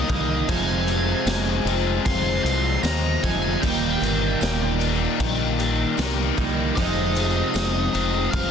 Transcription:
Already playing: D#2 A#2 D#3 G3 A#3 D#4 D#5 G5
0.08 C2 D#2 A#2 D#3 G3 A#3 D#4, kick, crash
0.46 F1 F2 C3 F3 G#3 C4 D#4 F4 G#5, kick, crash
0.87 C3, crash
1.26 F1 G#3, snare, tambourine, crash
1.65 F1 F2 C3 F3 G#3 C4 D#4, crash
2.05 F1 F3 C6, kick, crash
2.44 C2 G#3 C6, crash
2.82 D#2 F2 C3 F3 G#3 C4 D#4 A#5, snare, tambourine, crash
3.23 F1 F2 C3 F3 G#3 C4 D#4 G#5, kick, crash
3.61 D#1 D#2 A#2 D#3 G3 A#3 D#4 D5 G5, kick, crash
4.01 G1 A#2, crash
4.41 D#1 G3, snare, tambourine, crash
4.78 D#2 A#2 D#3 G3 A#3 D#4, crash
5.20 A#1 D#3, kick, crash
5.59 G3, crash
5.96 C2 D#2 A#2 D#3 G3 A#3 D#4, snare, tambourine, crash
6.37 C2 D#2 A#2 D#3 G3 A#3 D#4, kick, crash
6.74 F1 F2 C3 F3 G#3 C4 D#4 D#5 F5, kick, crash
6.79 G#4
7.15 C3, crash
7.54 F1 G#3, snare, tambourine, crash
7.93 F1 F2 C3 F3 G#3 C4 D#4, crash
8.31 F1 F3 F5, kick, crash

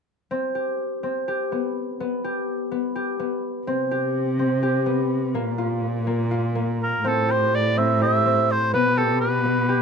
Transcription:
0.31 C4
0.55 G4
1.03 C4
1.28 G4
1.52 B3
2.00 B3
2.24 G4
2.72 B3
2.96 G4
3.20 B3
3.67 C3 C4
3.91 G4
4.39 C4
4.63 G4
4.86 B3
5.35 A#2 A#3
5.58 F4
6.07 A#3
6.31 F4
6.55 A#3
6.83 A#4
7.04 A2 C4 A4
7.29 G4 C5
7.55 D5
7.77 C4 E5
8.02 G4 E5
8.26 C4
8.51 C5
8.74 B2 B3 B4
8.98 G4 A4
9.20 B4
9.45 B3
9.69 G4

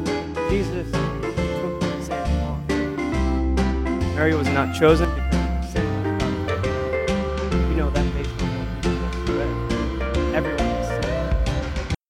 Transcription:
Already playing: E2 D4 E4 G#4
0.05 E3 B3 D4 G#4, snare, closed hi-hat
0.34 G#4 B4, open hi-hat
0.39 E4
0.49 A1 C#3 E3 A3 C#4 G4, kick, open hi-hat
0.93 C#3 E3 A3 C#4 G4 A4 C#5, snare, closed hi-hat
1.22 E4 F4 A4, open hi-hat
1.37 D2 D3 F3 C4 D4 F4 A4 C5, kick, open hi-hat
1.81 D3 F3 C4 D4 A4, snare, closed hi-hat
2.11 C5 D5 F5, open hi-hat
2.25 D2 D3 F3 A#3 D4 A4, kick, open hi-hat
2.68 D3 F3 A#3 D4 G4 A4, snare, closed hi-hat
2.98 C4 D4 F4, open hi-hat
3.12 C2 C3 G3 C4 E4 G4, kick, open hi-hat
3.57 C3 G3 C4 E4 G4, snare, closed hi-hat
3.86 C4 F4, open hi-hat
4.01 F2 F3 C4 E4 A4, kick, open hi-hat
4.30 snare
4.44 F3 C4 E4 A4 F5, snare, closed hi-hat
4.60 F5
4.88 C2 F3 C4 E4 A4 D5, kick, open hi-hat
5.18 F5
5.32 F3 C4 E4 A4, snare, closed hi-hat
5.62 open hi-hat
5.76 G2 C3 G3 C4 D#4 G4 A4, kick, ride
6.04 D#4 G4
6.20 F2 C3 G3 C4 D#4 G4, kick, hi-hat pedal, ride
6.48 A4 A#4 D5, ride
6.63 D#2 C3 G3 C4 D#4 G4 C5, kick, ride
6.93 G4 A4 C5
7.07 D2 C3 G3 C4 D#4 G4 C5, kick, hi-hat pedal, ride
7.37 snare, ride
7.50 C2 C3 F3 C4 F4 A4, kick, ride
7.95 A#1 C3 F3 C4 F4 A4, kick, hi-hat pedal, ride
8.24 ride
8.39 A1 C3 F3 C4 F4 A4, kick, ride
8.83 B1 C3 F3 C4 F4 A4, kick, hi-hat pedal, ride
9.12 ride
9.26 A#1 A#3 D4 F4 A#4 C5, kick, ride
9.69 C2 A#3 D4 F4 C5, kick, hi-hat pedal, ride
9.77 E4
9.82 A4
10.00 A#4 D5
10.14 D2 A#3 D4 F4 C5, kick, ride
10.45 A#4 D5
10.58 A#1 A#3 D4 F4 C5 D5 F5, kick, hi-hat pedal, ride
10.87 A#4 D5
11.01 C2 C3 E3 D4 G4 C5 E5, kick, ride
11.31 kick
11.46 D2 C3 E3 D4 G4, kick, hi-hat pedal, ride
11.61 snare
11.76 muted upright bass stroke, snare, ride
11.90 E2 C3 E3 D4, kick, ride

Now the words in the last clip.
Jesus took sin on. Mary was not chosen because she was sinless, by the way. We know that based on what we've just read. Everyone has sinned.